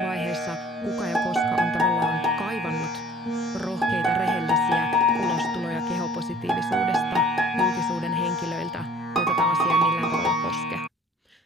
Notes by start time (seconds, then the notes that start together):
Already playing: A#2 D#3 A#3 D#5 F#5 G#5
0.19 A#3
0.81 A#3
1.15 G#5
1.36 F#5
1.43 A#2
1.58 G#5
1.80 A#5
2.02 D#3 G#5
2.24 A#5
2.65 A#3
3.25 A#3
3.81 G#5
3.88 A#2
4.04 F#5
4.27 G#5
4.49 D#3 A#5
4.71 G#5
4.93 A#5
5.01 A#5
5.08 A#3 A#5
5.15 A#5
5.23 A#5
5.30 A#5
5.38 A#5
5.45 A#5
5.72 A#3
6.32 A#2
6.49 G#5
6.72 F#5
6.93 D#3 G#5
7.15 A#5
7.38 G#5
7.54 A#3
7.59 A#5
8.16 A#3
8.76 A#2
9.16 D#6
9.27 C#6
9.38 D#3 A#5
9.60 D#6
9.70 C#6
9.81 A#5
9.98 A#3
10.03 D#6
10.14 C#6
10.25 D#3 A#5